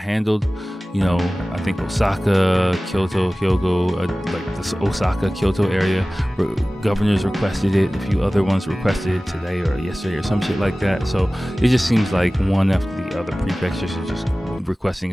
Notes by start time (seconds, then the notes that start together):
0.42 E3 A3 B3 C#4 G#4 G#5 B5 C#6, kick, closed hi-hat
0.81 closed hi-hat
1.00 A1 E3 A3 B3 C#4 G#4, closed hi-hat
1.19 snare, closed hi-hat
1.39 A1
1.57 E2 E3 A3 B3 C#4 G#4, closed hi-hat
1.78 A1, closed hi-hat
1.96 kick, closed hi-hat
2.16 E3 A3 B3 C#4 G#4, closed hi-hat
2.34 closed hi-hat
2.55 A2, closed hi-hat
2.72 E3 A3 B3 C#4 G#4, snare, closed hi-hat
2.93 E2
3.11 A2, closed hi-hat
3.32 closed hi-hat
3.49 E3 A3 B3 C#4 G#4, kick, closed hi-hat
3.88 closed hi-hat
4.07 A1 E3 A3 B3 C#4 G#4, closed hi-hat
4.27 snare, closed hi-hat
4.47 A1
4.64 E2 E3 A3 B3 C#4 G#4, closed hi-hat
4.85 A1, closed hi-hat
5.04 kick, closed hi-hat
5.23 E3 A3 B3 C#4 G#4, closed hi-hat
5.42 kick, closed hi-hat
5.62 A2, closed hi-hat
5.80 E3 A3 B3 C#4 G#4, snare, closed hi-hat
6.00 E2
6.19 B2 F#5 D#6, kick, closed hi-hat
6.39 closed hi-hat
6.57 D#3 A3 B3 C#4 F#4, kick, closed hi-hat
6.96 closed hi-hat
7.15 B1 D#3 A3 B3 C#4 F#4, closed hi-hat
7.34 snare, closed hi-hat
7.54 B1
7.72 A2 D#3 A3 B3 C#4 F#4, closed hi-hat
7.93 B1, closed hi-hat
8.11 kick, closed hi-hat
8.30 D#3 A3 B3 C#4 F#4, closed hi-hat
8.50 closed hi-hat
8.70 B2, closed hi-hat
8.87 D#3 A3 B3 C#4 F#4, snare, closed hi-hat
9.08 F#2
9.27 E2 G#4 E6, closed hi-hat
9.47 closed hi-hat
9.65 E3 G#3 B3 D#4 F#4, kick, closed hi-hat
10.04 closed hi-hat
10.23 E1 E3 G#3 B3 D#4 F#4, closed hi-hat
10.42 snare, closed hi-hat
10.62 E1
10.80 B1 E3 G#3 B3 D#4 F#4, closed hi-hat
11.01 E1, kick, closed hi-hat
11.19 kick, closed hi-hat
11.39 E3 G#3 B3 D#4 F#4, closed hi-hat
11.58 kick, closed hi-hat
11.78 E2, closed hi-hat
11.96 E3 G#3 B3 D#4 F#4, snare, closed hi-hat
12.16 B1
12.35 E2, kick, closed hi-hat
12.55 closed hi-hat
12.72 E3 A3 B3 C#4 D#4 G#4 G#5 B5 C#6, kick, closed hi-hat
13.11 closed hi-hat
13.31 A1 E3 A3 B3 C#4 G#4, closed hi-hat
13.50 snare, closed hi-hat
13.70 A1
13.88 E2 E3 A3 B3 C#4 E4 G#4, closed hi-hat
14.08 A1, closed hi-hat
14.27 kick, closed hi-hat
14.46 E3 A3 B3 C#4 G#4, closed hi-hat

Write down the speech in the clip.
handled you know, I think Osaka, Kyoto, Hyogo, uh, like this Osaka, Kyoto area, re- governors requested it. A few other ones requested it today or yesterday or some shit like that. So it just seems like one after the other prefectures are just requesting